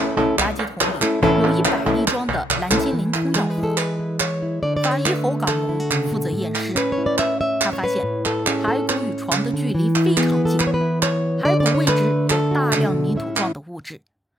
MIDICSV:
0, 0, Header, 1, 5, 480
1, 0, Start_track
1, 0, Key_signature, 3, "major"
1, 0, Tempo, 425532
1, 1390, Time_signature, 4, 2, 24, 8
1, 15269, End_track
2, 0, Start_track
2, 0, Title_t, "Nylon-string guitar"
2, 0, Program_c, 0, 24
2, 0, Note_on_c, 0, 57, 58
2, 0, Note_on_c, 0, 61, 66
2, 0, Note_on_c, 0, 64, 61
2, 0, Note_on_c, 0, 69, 66
2, 178, Note_off_c, 0, 69, 0
2, 184, Note_off_c, 0, 57, 0
2, 185, Note_off_c, 0, 64, 0
2, 188, Note_off_c, 0, 61, 0
2, 191, Note_on_c, 0, 69, 63
2, 198, Note_on_c, 0, 64, 58
2, 207, Note_on_c, 0, 61, 54
2, 212, Note_on_c, 0, 57, 47
2, 419, Note_off_c, 0, 61, 0
2, 420, Note_off_c, 0, 57, 0
2, 422, Note_off_c, 0, 64, 0
2, 423, Note_off_c, 0, 69, 0
2, 1142, Note_on_c, 0, 69, 53
2, 1150, Note_on_c, 0, 64, 55
2, 1159, Note_on_c, 0, 61, 51
2, 1162, Note_on_c, 0, 57, 51
2, 1369, Note_off_c, 0, 57, 0
2, 1373, Note_off_c, 0, 61, 0
2, 1375, Note_on_c, 0, 45, 90
2, 1376, Note_off_c, 0, 69, 0
2, 1377, Note_on_c, 0, 52, 89
2, 1380, Note_off_c, 0, 64, 0
2, 1383, Note_on_c, 0, 57, 91
2, 1387, Note_on_c, 0, 61, 107
2, 1393, Note_on_c, 0, 64, 96
2, 1395, Note_on_c, 0, 69, 105
2, 1842, Note_off_c, 0, 57, 0
2, 1849, Note_off_c, 0, 61, 0
2, 1851, Note_off_c, 0, 45, 0
2, 1852, Note_off_c, 0, 52, 0
2, 1855, Note_on_c, 0, 57, 62
2, 1860, Note_off_c, 0, 64, 0
2, 1862, Note_off_c, 0, 69, 0
2, 1863, Note_on_c, 0, 61, 69
2, 1872, Note_on_c, 0, 64, 68
2, 1874, Note_on_c, 0, 69, 69
2, 2082, Note_off_c, 0, 69, 0
2, 2091, Note_off_c, 0, 57, 0
2, 2092, Note_off_c, 0, 64, 0
2, 2095, Note_off_c, 0, 61, 0
2, 2095, Note_on_c, 0, 69, 56
2, 2106, Note_on_c, 0, 64, 54
2, 2112, Note_on_c, 0, 61, 49
2, 2116, Note_on_c, 0, 57, 50
2, 2326, Note_off_c, 0, 57, 0
2, 2331, Note_off_c, 0, 61, 0
2, 2331, Note_off_c, 0, 64, 0
2, 2331, Note_off_c, 0, 69, 0
2, 3053, Note_on_c, 0, 69, 53
2, 3063, Note_on_c, 0, 64, 55
2, 3070, Note_on_c, 0, 61, 51
2, 3075, Note_on_c, 0, 57, 49
2, 3289, Note_off_c, 0, 69, 0
2, 3294, Note_off_c, 0, 64, 0
2, 3298, Note_off_c, 0, 61, 0
2, 3300, Note_off_c, 0, 57, 0
2, 3303, Note_on_c, 0, 52, 64
2, 3556, Note_on_c, 0, 64, 42
2, 3786, Note_on_c, 0, 56, 62
2, 3793, Note_on_c, 0, 68, 71
2, 3948, Note_on_c, 0, 71, 80
2, 4025, Note_off_c, 0, 64, 0
2, 4039, Note_on_c, 0, 64, 39
2, 4094, Note_off_c, 0, 71, 0
2, 4099, Note_on_c, 0, 69, 72
2, 4257, Note_off_c, 0, 69, 0
2, 4257, Note_on_c, 0, 71, 80
2, 4429, Note_off_c, 0, 68, 0
2, 4493, Note_off_c, 0, 64, 0
2, 4506, Note_on_c, 0, 64, 45
2, 4739, Note_off_c, 0, 71, 0
2, 4743, Note_on_c, 0, 73, 94
2, 4977, Note_off_c, 0, 64, 0
2, 4991, Note_on_c, 0, 64, 42
2, 5195, Note_off_c, 0, 52, 0
2, 5197, Note_off_c, 0, 56, 0
2, 5199, Note_off_c, 0, 64, 0
2, 5214, Note_off_c, 0, 73, 0
2, 5219, Note_on_c, 0, 74, 112
2, 5223, Note_on_c, 0, 50, 67
2, 5361, Note_off_c, 0, 74, 0
2, 5375, Note_on_c, 0, 74, 87
2, 5540, Note_off_c, 0, 74, 0
2, 5540, Note_on_c, 0, 73, 93
2, 5701, Note_on_c, 0, 57, 60
2, 5702, Note_off_c, 0, 73, 0
2, 5702, Note_on_c, 0, 71, 87
2, 6178, Note_off_c, 0, 71, 0
2, 6182, Note_on_c, 0, 69, 74
2, 6417, Note_on_c, 0, 64, 41
2, 6540, Note_off_c, 0, 64, 0
2, 6540, Note_on_c, 0, 66, 40
2, 6660, Note_on_c, 0, 49, 60
2, 6889, Note_off_c, 0, 49, 0
2, 6893, Note_on_c, 0, 47, 64
2, 7131, Note_off_c, 0, 47, 0
2, 7135, Note_on_c, 0, 45, 67
2, 7144, Note_off_c, 0, 66, 0
2, 7146, Note_off_c, 0, 69, 0
2, 7147, Note_off_c, 0, 50, 0
2, 7612, Note_off_c, 0, 57, 0
2, 7617, Note_on_c, 0, 61, 64
2, 7641, Note_on_c, 0, 71, 84
2, 7808, Note_on_c, 0, 73, 95
2, 7871, Note_on_c, 0, 64, 47
2, 7958, Note_off_c, 0, 73, 0
2, 7966, Note_on_c, 0, 74, 90
2, 8107, Note_off_c, 0, 74, 0
2, 8112, Note_on_c, 0, 76, 102
2, 8276, Note_off_c, 0, 71, 0
2, 8341, Note_off_c, 0, 76, 0
2, 8355, Note_on_c, 0, 76, 98
2, 8713, Note_off_c, 0, 76, 0
2, 8720, Note_on_c, 0, 73, 97
2, 8839, Note_on_c, 0, 71, 93
2, 9036, Note_off_c, 0, 61, 0
2, 9047, Note_off_c, 0, 45, 0
2, 9060, Note_on_c, 0, 45, 69
2, 9311, Note_off_c, 0, 73, 0
2, 9316, Note_on_c, 0, 69, 82
2, 9537, Note_off_c, 0, 71, 0
2, 9541, Note_on_c, 0, 68, 86
2, 9558, Note_on_c, 0, 61, 62
2, 9777, Note_off_c, 0, 69, 0
2, 9790, Note_on_c, 0, 69, 75
2, 10030, Note_off_c, 0, 69, 0
2, 10035, Note_on_c, 0, 73, 82
2, 10267, Note_off_c, 0, 68, 0
2, 10503, Note_off_c, 0, 45, 0
2, 10508, Note_on_c, 0, 49, 66
2, 10750, Note_off_c, 0, 49, 0
2, 10752, Note_on_c, 0, 50, 61
2, 10786, Note_off_c, 0, 64, 0
2, 10967, Note_off_c, 0, 61, 0
2, 10989, Note_off_c, 0, 50, 0
2, 10993, Note_on_c, 0, 52, 65
2, 10994, Note_off_c, 0, 73, 0
2, 11237, Note_on_c, 0, 64, 43
2, 11467, Note_on_c, 0, 68, 74
2, 11473, Note_on_c, 0, 59, 63
2, 11636, Note_on_c, 0, 71, 82
2, 11787, Note_off_c, 0, 71, 0
2, 11792, Note_on_c, 0, 69, 75
2, 11953, Note_off_c, 0, 69, 0
2, 11965, Note_on_c, 0, 71, 89
2, 12031, Note_off_c, 0, 71, 0
2, 12036, Note_on_c, 0, 73, 78
2, 12109, Note_off_c, 0, 73, 0
2, 12111, Note_off_c, 0, 68, 0
2, 12114, Note_on_c, 0, 71, 84
2, 12179, Note_off_c, 0, 64, 0
2, 12193, Note_on_c, 0, 64, 44
2, 12435, Note_off_c, 0, 71, 0
2, 12439, Note_on_c, 0, 73, 96
2, 12885, Note_off_c, 0, 64, 0
2, 12886, Note_off_c, 0, 52, 0
2, 12886, Note_off_c, 0, 59, 0
2, 12911, Note_on_c, 0, 50, 69
2, 12912, Note_off_c, 0, 73, 0
2, 12917, Note_on_c, 0, 74, 111
2, 13076, Note_off_c, 0, 74, 0
2, 13088, Note_on_c, 0, 74, 93
2, 13242, Note_off_c, 0, 74, 0
2, 13249, Note_on_c, 0, 73, 90
2, 13398, Note_on_c, 0, 57, 62
2, 13402, Note_off_c, 0, 73, 0
2, 13408, Note_on_c, 0, 71, 91
2, 13878, Note_off_c, 0, 71, 0
2, 13882, Note_on_c, 0, 69, 77
2, 14115, Note_on_c, 0, 66, 46
2, 14354, Note_on_c, 0, 49, 67
2, 14590, Note_off_c, 0, 49, 0
2, 14595, Note_on_c, 0, 47, 59
2, 14808, Note_off_c, 0, 66, 0
2, 14827, Note_off_c, 0, 47, 0
2, 14832, Note_on_c, 0, 45, 70
2, 14835, Note_off_c, 0, 50, 0
2, 14837, Note_off_c, 0, 57, 0
2, 14840, Note_off_c, 0, 69, 0
2, 14842, Note_on_c, 0, 61, 47
2, 14848, Note_on_c, 0, 64, 48
2, 14860, Note_on_c, 0, 76, 48
2, 15079, Note_off_c, 0, 64, 0
2, 15084, Note_on_c, 0, 64, 46
2, 15269, Note_off_c, 0, 45, 0
2, 15269, Note_off_c, 0, 61, 0
2, 15269, Note_off_c, 0, 64, 0
2, 15269, Note_off_c, 0, 76, 0
2, 15269, End_track
3, 0, Start_track
3, 0, Title_t, "Cajon"
3, 200, Note_on_c, 9, 36, 81
3, 313, Note_off_c, 9, 36, 0
3, 435, Note_on_c, 9, 36, 98
3, 435, Note_on_c, 9, 38, 35
3, 547, Note_off_c, 9, 36, 0
3, 547, Note_off_c, 9, 38, 0
3, 683, Note_on_c, 9, 38, 34
3, 796, Note_off_c, 9, 38, 0
3, 914, Note_on_c, 9, 38, 100
3, 1027, Note_off_c, 9, 38, 0
3, 1384, Note_on_c, 9, 36, 110
3, 1497, Note_off_c, 9, 36, 0
3, 1861, Note_on_c, 9, 38, 110
3, 1974, Note_off_c, 9, 38, 0
3, 2104, Note_on_c, 9, 36, 90
3, 2216, Note_off_c, 9, 36, 0
3, 2342, Note_on_c, 9, 38, 77
3, 2454, Note_off_c, 9, 38, 0
3, 2580, Note_on_c, 9, 36, 76
3, 2692, Note_off_c, 9, 36, 0
3, 2821, Note_on_c, 9, 36, 84
3, 2934, Note_off_c, 9, 36, 0
3, 3056, Note_on_c, 9, 36, 99
3, 3169, Note_off_c, 9, 36, 0
3, 15269, End_track
4, 0, Start_track
4, 0, Title_t, "Muted nylon-string guitar strokes"
4, 428, Note_on_c, 9, 29, 67
4, 540, Note_off_c, 9, 29, 0
4, 2337, Note_on_c, 9, 29, 72
4, 2450, Note_off_c, 9, 29, 0
4, 15269, End_track
5, 0, Start_track
5, 0, Title_t, "Drums"
5, 436, Note_on_c, 9, 39, 86
5, 549, Note_off_c, 9, 39, 0
5, 908, Note_on_c, 9, 39, 90
5, 1021, Note_off_c, 9, 39, 0
5, 1146, Note_on_c, 9, 39, 83
5, 1259, Note_off_c, 9, 39, 0
5, 1859, Note_on_c, 9, 39, 83
5, 1972, Note_off_c, 9, 39, 0
5, 2339, Note_on_c, 9, 39, 89
5, 2452, Note_off_c, 9, 39, 0
5, 2823, Note_on_c, 9, 39, 84
5, 2936, Note_off_c, 9, 39, 0
5, 3057, Note_on_c, 9, 39, 88
5, 3170, Note_off_c, 9, 39, 0
5, 3539, Note_on_c, 9, 39, 61
5, 3652, Note_off_c, 9, 39, 0
5, 3773, Note_on_c, 9, 39, 80
5, 3886, Note_off_c, 9, 39, 0
5, 4255, Note_on_c, 9, 39, 77
5, 4368, Note_off_c, 9, 39, 0
5, 4735, Note_on_c, 9, 39, 84
5, 4848, Note_off_c, 9, 39, 0
5, 5461, Note_on_c, 9, 39, 62
5, 5574, Note_off_c, 9, 39, 0
5, 5704, Note_on_c, 9, 39, 81
5, 5817, Note_off_c, 9, 39, 0
5, 6177, Note_on_c, 9, 39, 75
5, 6289, Note_off_c, 9, 39, 0
5, 6667, Note_on_c, 9, 39, 85
5, 6780, Note_off_c, 9, 39, 0
5, 7389, Note_on_c, 9, 39, 62
5, 7502, Note_off_c, 9, 39, 0
5, 7630, Note_on_c, 9, 39, 78
5, 7743, Note_off_c, 9, 39, 0
5, 8099, Note_on_c, 9, 39, 78
5, 8212, Note_off_c, 9, 39, 0
5, 8586, Note_on_c, 9, 39, 87
5, 8699, Note_off_c, 9, 39, 0
5, 9309, Note_on_c, 9, 39, 70
5, 9422, Note_off_c, 9, 39, 0
5, 9549, Note_on_c, 9, 39, 84
5, 9661, Note_off_c, 9, 39, 0
5, 10029, Note_on_c, 9, 39, 79
5, 10142, Note_off_c, 9, 39, 0
5, 10512, Note_on_c, 9, 39, 89
5, 10625, Note_off_c, 9, 39, 0
5, 11229, Note_on_c, 9, 39, 67
5, 11342, Note_off_c, 9, 39, 0
5, 11473, Note_on_c, 9, 39, 90
5, 11585, Note_off_c, 9, 39, 0
5, 11951, Note_on_c, 9, 39, 76
5, 12064, Note_off_c, 9, 39, 0
5, 12434, Note_on_c, 9, 39, 89
5, 12547, Note_off_c, 9, 39, 0
5, 13155, Note_on_c, 9, 39, 71
5, 13268, Note_off_c, 9, 39, 0
5, 13393, Note_on_c, 9, 39, 88
5, 13506, Note_off_c, 9, 39, 0
5, 13869, Note_on_c, 9, 39, 86
5, 13982, Note_off_c, 9, 39, 0
5, 14351, Note_on_c, 9, 39, 88
5, 14464, Note_off_c, 9, 39, 0
5, 15077, Note_on_c, 9, 39, 74
5, 15190, Note_off_c, 9, 39, 0
5, 15269, End_track
0, 0, End_of_file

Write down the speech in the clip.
垃圾桶里有一百粒装的蓝精灵空药盒。法医侯港龙负责验尸，他发现。骸骨与床的距离非常近，骸骨位置有大量泥土状的物质，